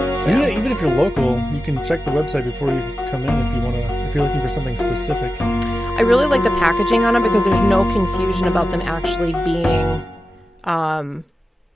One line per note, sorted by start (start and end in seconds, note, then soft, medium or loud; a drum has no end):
0.00 1.12 F#1 medium
0.00 1.14 F#3 medium
0.00 0.12 C#4 medium
0.00 0.47 F#4 medium
0.00 0.82 F#4 loud
0.00 1.14 A#4 medium
0.00 1.12 F5 medium
0.26 0.60 C#4 medium
0.50 0.59 G#4 medium
0.56 0.68 F#4 medium
0.56 frame drum soft
0.67 0.77 F4 medium
0.75 0.85 F#4 medium
0.87 1.04 F4 medium
0.87 frame drum soft
1.15 3.24 F#1 medium
1.15 9.59 F#3 medium
1.15 1.50 A#3 medium
1.15 9.60 A#4 medium
1.15 9.60 F5 medium
1.15 frame drum medium
1.76 1.93 F#4 medium
2.06 2.40 F#4 medium
2.06 frame drum medium
2.68 2.85 F4 medium
2.68 frame drum soft
2.98 3.15 F#4 medium
3.28 5.36 F#1 medium
3.28 3.62 A#3 medium
3.28 frame drum medium
3.89 4.06 F#4 medium
4.19 4.54 F#4 medium
4.19 frame drum soft
4.79 4.97 F4 medium
4.79 frame drum soft
5.10 5.27 F#4 medium
5.40 7.48 F#1 medium
5.40 5.75 A#3 medium
5.40 9.30 F4 loud
5.40 frame drum medium
6.01 6.18 F#3 medium
6.31 6.66 F#3 medium
6.31 frame drum soft
6.92 7.09 F4 medium
6.92 frame drum soft
7.22 7.39 F#3 medium
7.52 9.60 F#1 medium
7.52 7.86 A#3 medium
7.52 frame drum medium
8.13 8.30 F#3 medium
8.43 8.77 F#3 medium
8.43 frame drum medium
8.74 frame drum soft
9.04 9.20 F4 medium
9.04 frame drum medium
9.34 9.51 F#4 medium
9.63 9.93 F#1 medium
9.63 9.92 F#3 medium
9.63 9.92 C#4 medium
9.63 9.92 F#4 medium
9.63 9.92 A#4 medium
9.63 9.92 F5 medium
9.63 frame drum medium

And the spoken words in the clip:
So Yeah. even, even if you're local, you can check the website before you come in if you want to. If you're looking for something specific. I really like the packaging on them because there's no confusion about them actually being, um,